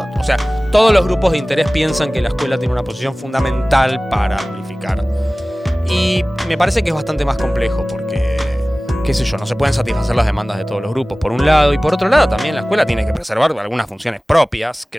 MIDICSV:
0, 0, Header, 1, 6, 480
1, 0, Start_track
1, 0, Tempo, 1000000
1, 1627, Time_signature, 4, 2, 24, 8
1, 6318, End_track
2, 0, Start_track
2, 0, Title_t, "Soft synth lead"
2, 0, Program_c, 0, 80
2, 0, Note_on_c, 0, 80, 103
2, 87, Note_on_c, 0, 78, 105
2, 94, Note_off_c, 0, 80, 0
2, 438, Note_on_c, 0, 76, 92
2, 445, Note_off_c, 0, 78, 0
2, 678, Note_on_c, 0, 74, 95
2, 685, Note_off_c, 0, 76, 0
2, 1046, Note_on_c, 0, 71, 84
2, 1053, Note_off_c, 0, 74, 0
2, 1392, Note_off_c, 0, 71, 0
2, 1634, Note_on_c, 0, 76, 105
2, 1877, Note_on_c, 0, 78, 111
2, 1884, Note_off_c, 0, 76, 0
2, 2112, Note_off_c, 0, 78, 0
2, 2118, Note_on_c, 0, 76, 97
2, 2185, Note_off_c, 0, 76, 0
2, 2353, Note_on_c, 0, 74, 110
2, 3260, Note_off_c, 0, 74, 0
2, 3285, Note_on_c, 0, 72, 58
2, 3318, Note_on_c, 0, 73, 88
2, 3326, Note_off_c, 0, 72, 0
2, 4993, Note_off_c, 0, 73, 0
2, 5480, Note_on_c, 0, 78, 111
2, 5958, Note_on_c, 0, 76, 101
2, 5966, Note_off_c, 0, 78, 0
2, 6318, Note_off_c, 0, 76, 0
2, 6318, End_track
3, 0, Start_track
3, 0, Title_t, "FM electric piano"
3, 0, Program_c, 1, 5
3, 0, Control_c, 1, 64, 127
3, 0, Note_on_c, 1, 47, 90
3, 0, Note_on_c, 1, 54, 83
3, 0, Note_on_c, 1, 69, 85
3, 0, Note_on_c, 1, 74, 96
3, 279, Note_off_c, 1, 47, 0
3, 281, Note_off_c, 1, 54, 0
3, 283, Note_off_c, 1, 69, 0
3, 284, Note_off_c, 1, 74, 0
3, 423, Note_on_c, 1, 47, 73
3, 425, Note_on_c, 1, 54, 63
3, 428, Note_on_c, 1, 69, 62
3, 432, Note_on_c, 1, 74, 82
3, 811, Note_off_c, 1, 47, 0
3, 812, Note_off_c, 1, 54, 0
3, 814, Note_off_c, 1, 69, 0
3, 816, Note_off_c, 1, 74, 0
3, 905, Note_on_c, 1, 47, 70
3, 908, Note_on_c, 1, 54, 65
3, 910, Note_on_c, 1, 69, 63
3, 914, Note_on_c, 1, 72, 64
3, 944, Note_off_c, 1, 72, 0
3, 945, Note_on_c, 1, 73, 79
3, 1480, Note_off_c, 1, 47, 0
3, 1481, Note_off_c, 1, 54, 0
3, 1482, Note_off_c, 1, 69, 0
3, 1500, Note_off_c, 1, 73, 0
3, 1624, Note_on_c, 1, 45, 94
3, 1627, Note_on_c, 1, 54, 81
3, 1630, Note_on_c, 1, 71, 86
3, 1633, Note_on_c, 1, 73, 103
3, 1634, Control_c, 1, 64, 0
3, 1730, Control_c, 1, 64, 127
3, 1912, Note_off_c, 1, 45, 0
3, 1914, Note_off_c, 1, 54, 0
3, 1915, Note_off_c, 1, 71, 0
3, 1917, Note_off_c, 1, 73, 0
3, 1993, Note_on_c, 1, 45, 72
3, 1996, Note_on_c, 1, 54, 63
3, 1999, Note_on_c, 1, 71, 67
3, 2002, Note_on_c, 1, 76, 77
3, 2652, Note_off_c, 1, 45, 0
3, 2653, Note_off_c, 1, 54, 0
3, 2655, Note_off_c, 1, 71, 0
3, 2656, Note_off_c, 1, 76, 0
3, 2823, Note_on_c, 1, 45, 74
3, 2826, Note_on_c, 1, 54, 64
3, 2830, Note_on_c, 1, 71, 67
3, 2833, Note_on_c, 1, 72, 61
3, 2863, Note_off_c, 1, 72, 0
3, 2863, Note_on_c, 1, 76, 79
3, 3399, Note_off_c, 1, 45, 0
3, 3400, Note_off_c, 1, 54, 0
3, 3402, Note_off_c, 1, 71, 0
3, 3419, Note_off_c, 1, 76, 0
3, 3544, Note_on_c, 1, 45, 86
3, 3547, Note_on_c, 1, 54, 79
3, 3551, Note_on_c, 1, 71, 80
3, 3553, Note_on_c, 1, 73, 103
3, 4120, Note_off_c, 1, 45, 0
3, 4121, Note_off_c, 1, 54, 0
3, 4123, Note_off_c, 1, 71, 0
3, 4124, Note_off_c, 1, 73, 0
3, 4263, Note_on_c, 1, 45, 84
3, 4266, Note_on_c, 1, 54, 75
3, 4269, Note_on_c, 1, 71, 76
3, 4272, Note_on_c, 1, 73, 90
3, 4651, Note_off_c, 1, 45, 0
3, 4652, Note_off_c, 1, 54, 0
3, 4654, Note_off_c, 1, 71, 0
3, 4656, Note_off_c, 1, 73, 0
3, 4743, Note_on_c, 1, 45, 83
3, 4746, Note_on_c, 1, 54, 77
3, 4749, Note_on_c, 1, 71, 77
3, 4753, Note_on_c, 1, 75, 73
3, 4783, Note_off_c, 1, 75, 0
3, 4783, Note_on_c, 1, 76, 91
3, 5319, Note_off_c, 1, 45, 0
3, 5320, Note_off_c, 1, 54, 0
3, 5322, Note_off_c, 1, 71, 0
3, 5339, Note_off_c, 1, 76, 0
3, 5463, Note_on_c, 1, 45, 87
3, 5465, Note_on_c, 1, 54, 85
3, 5469, Note_on_c, 1, 71, 80
3, 5472, Note_on_c, 1, 73, 99
3, 5473, Control_c, 1, 64, 0
3, 5544, Control_c, 1, 64, 127
3, 5752, Note_off_c, 1, 45, 0
3, 5753, Note_off_c, 1, 54, 0
3, 5755, Note_off_c, 1, 71, 0
3, 5756, Note_off_c, 1, 73, 0
3, 5833, Note_on_c, 1, 45, 72
3, 5837, Note_on_c, 1, 54, 70
3, 5839, Note_on_c, 1, 71, 65
3, 5842, Note_on_c, 1, 73, 79
3, 6318, Note_off_c, 1, 45, 0
3, 6318, Note_off_c, 1, 54, 0
3, 6318, Note_off_c, 1, 71, 0
3, 6318, Note_off_c, 1, 73, 0
3, 6318, End_track
4, 0, Start_track
4, 0, Title_t, "Ambient pad"
4, 0, Program_c, 2, 92
4, 0, Note_on_c, 2, 59, 78
4, 0, Note_on_c, 2, 62, 86
4, 0, Note_on_c, 2, 66, 70
4, 0, Note_on_c, 2, 69, 71
4, 0, Note_on_c, 2, 76, 88
4, 646, Note_off_c, 2, 76, 0
4, 667, Note_on_c, 2, 71, 85
4, 1607, Note_off_c, 2, 62, 0
4, 1608, Note_off_c, 2, 59, 0
4, 1608, Note_off_c, 2, 69, 0
4, 1626, Note_on_c, 2, 57, 79
4, 1626, Note_on_c, 2, 64, 73
4, 1627, Note_on_c, 2, 76, 88
4, 5447, Note_off_c, 2, 57, 0
4, 5447, Note_off_c, 2, 64, 0
4, 5447, Note_off_c, 2, 71, 0
4, 5448, Note_off_c, 2, 66, 0
4, 5448, Note_off_c, 2, 76, 0
4, 5466, Note_on_c, 2, 57, 78
4, 5466, Note_on_c, 2, 64, 70
4, 5466, Note_on_c, 2, 73, 81
4, 5467, Note_on_c, 2, 66, 72
4, 5467, Note_on_c, 2, 71, 69
4, 6318, Note_off_c, 2, 57, 0
4, 6318, Note_off_c, 2, 64, 0
4, 6318, Note_off_c, 2, 66, 0
4, 6318, Note_off_c, 2, 71, 0
4, 6318, Note_off_c, 2, 73, 0
4, 6318, End_track
5, 0, Start_track
5, 0, Title_t, "Analog synth bass"
5, 0, Program_c, 3, 38
5, 76, Note_on_c, 3, 33, 88
5, 368, Note_off_c, 3, 33, 0
5, 429, Note_on_c, 3, 32, 92
5, 628, Note_off_c, 3, 32, 0
5, 909, Note_on_c, 3, 30, 48
5, 960, Note_off_c, 3, 30, 0
5, 1040, Note_on_c, 3, 30, 87
5, 1131, Note_off_c, 3, 30, 0
5, 1627, Note_on_c, 3, 33, 112
5, 1827, Note_off_c, 3, 33, 0
5, 1996, Note_on_c, 3, 35, 80
5, 2088, Note_off_c, 3, 35, 0
5, 2348, Note_on_c, 3, 37, 93
5, 2548, Note_off_c, 3, 37, 0
5, 2588, Note_on_c, 3, 40, 48
5, 2639, Note_off_c, 3, 40, 0
5, 2717, Note_on_c, 3, 40, 87
5, 2917, Note_off_c, 3, 40, 0
5, 3067, Note_on_c, 3, 37, 43
5, 3119, Note_off_c, 3, 37, 0
5, 3197, Note_on_c, 3, 37, 81
5, 3289, Note_off_c, 3, 37, 0
5, 3438, Note_on_c, 3, 32, 93
5, 3529, Note_off_c, 3, 32, 0
5, 3547, Note_on_c, 3, 33, 99
5, 3747, Note_off_c, 3, 33, 0
5, 3915, Note_on_c, 3, 35, 87
5, 4208, Note_off_c, 3, 35, 0
5, 4267, Note_on_c, 3, 33, 98
5, 4467, Note_off_c, 3, 33, 0
5, 4636, Note_on_c, 3, 45, 86
5, 4728, Note_off_c, 3, 45, 0
5, 4747, Note_on_c, 3, 33, 94
5, 4855, Note_off_c, 3, 33, 0
5, 4880, Note_on_c, 3, 35, 88
5, 4970, Note_off_c, 3, 35, 0
5, 5468, Note_on_c, 3, 33, 98
5, 5668, Note_off_c, 3, 33, 0
5, 5837, Note_on_c, 3, 35, 76
5, 5929, Note_off_c, 3, 35, 0
5, 6187, Note_on_c, 3, 37, 99
5, 6318, Note_off_c, 3, 37, 0
5, 6318, End_track
6, 0, Start_track
6, 0, Title_t, "Drums"
6, 75, Note_on_c, 9, 36, 87
6, 123, Note_off_c, 9, 36, 0
6, 184, Note_on_c, 9, 42, 71
6, 189, Note_on_c, 9, 39, 88
6, 232, Note_off_c, 9, 42, 0
6, 237, Note_off_c, 9, 39, 0
6, 428, Note_on_c, 9, 36, 103
6, 428, Note_on_c, 9, 42, 64
6, 476, Note_off_c, 9, 36, 0
6, 476, Note_off_c, 9, 42, 0
6, 664, Note_on_c, 9, 42, 60
6, 712, Note_off_c, 9, 42, 0
6, 796, Note_on_c, 9, 36, 91
6, 799, Note_on_c, 9, 39, 59
6, 844, Note_off_c, 9, 36, 0
6, 847, Note_off_c, 9, 39, 0
6, 905, Note_on_c, 9, 42, 68
6, 953, Note_off_c, 9, 42, 0
6, 1039, Note_on_c, 9, 36, 87
6, 1087, Note_off_c, 9, 36, 0
6, 1148, Note_on_c, 9, 42, 70
6, 1150, Note_on_c, 9, 39, 108
6, 1196, Note_off_c, 9, 42, 0
6, 1198, Note_off_c, 9, 39, 0
6, 1277, Note_on_c, 9, 36, 101
6, 1325, Note_off_c, 9, 36, 0
6, 1393, Note_on_c, 9, 42, 64
6, 1441, Note_off_c, 9, 42, 0
6, 1627, Note_on_c, 9, 36, 113
6, 1627, Note_on_c, 9, 42, 67
6, 1675, Note_off_c, 9, 36, 0
6, 1675, Note_off_c, 9, 42, 0
6, 1868, Note_on_c, 9, 42, 70
6, 1916, Note_off_c, 9, 42, 0
6, 1995, Note_on_c, 9, 36, 86
6, 2043, Note_off_c, 9, 36, 0
6, 2104, Note_on_c, 9, 42, 66
6, 2109, Note_on_c, 9, 39, 92
6, 2152, Note_off_c, 9, 42, 0
6, 2157, Note_off_c, 9, 39, 0
6, 2347, Note_on_c, 9, 36, 99
6, 2347, Note_on_c, 9, 42, 68
6, 2395, Note_off_c, 9, 36, 0
6, 2395, Note_off_c, 9, 42, 0
6, 2583, Note_on_c, 9, 42, 59
6, 2631, Note_off_c, 9, 42, 0
6, 2716, Note_on_c, 9, 36, 92
6, 2719, Note_on_c, 9, 39, 63
6, 2764, Note_off_c, 9, 36, 0
6, 2767, Note_off_c, 9, 39, 0
6, 2824, Note_on_c, 9, 42, 68
6, 2872, Note_off_c, 9, 42, 0
6, 2958, Note_on_c, 9, 36, 90
6, 3006, Note_off_c, 9, 36, 0
6, 3067, Note_on_c, 9, 42, 75
6, 3069, Note_on_c, 9, 39, 115
6, 3115, Note_off_c, 9, 42, 0
6, 3117, Note_off_c, 9, 39, 0
6, 3196, Note_on_c, 9, 36, 101
6, 3244, Note_off_c, 9, 36, 0
6, 3311, Note_on_c, 9, 42, 64
6, 3359, Note_off_c, 9, 42, 0
6, 3546, Note_on_c, 9, 42, 67
6, 3594, Note_off_c, 9, 42, 0
6, 3787, Note_on_c, 9, 42, 71
6, 3835, Note_off_c, 9, 42, 0
6, 3915, Note_on_c, 9, 36, 88
6, 3963, Note_off_c, 9, 36, 0
6, 4025, Note_on_c, 9, 42, 67
6, 4030, Note_on_c, 9, 39, 93
6, 4073, Note_off_c, 9, 42, 0
6, 4078, Note_off_c, 9, 39, 0
6, 4266, Note_on_c, 9, 42, 67
6, 4267, Note_on_c, 9, 36, 102
6, 4314, Note_off_c, 9, 42, 0
6, 4315, Note_off_c, 9, 36, 0
6, 4504, Note_on_c, 9, 42, 62
6, 4552, Note_off_c, 9, 42, 0
6, 4636, Note_on_c, 9, 36, 88
6, 4639, Note_on_c, 9, 39, 63
6, 4684, Note_off_c, 9, 36, 0
6, 4687, Note_off_c, 9, 39, 0
6, 4745, Note_on_c, 9, 42, 69
6, 4793, Note_off_c, 9, 42, 0
6, 4879, Note_on_c, 9, 36, 93
6, 4927, Note_off_c, 9, 36, 0
6, 5467, Note_on_c, 9, 36, 112
6, 5467, Note_on_c, 9, 42, 66
6, 5515, Note_off_c, 9, 36, 0
6, 5515, Note_off_c, 9, 42, 0
6, 5708, Note_on_c, 9, 42, 76
6, 5756, Note_off_c, 9, 42, 0
6, 5945, Note_on_c, 9, 42, 66
6, 5950, Note_on_c, 9, 39, 90
6, 5993, Note_off_c, 9, 42, 0
6, 5998, Note_off_c, 9, 39, 0
6, 6187, Note_on_c, 9, 36, 100
6, 6187, Note_on_c, 9, 42, 67
6, 6235, Note_off_c, 9, 36, 0
6, 6235, Note_off_c, 9, 42, 0
6, 6318, End_track
0, 0, End_of_file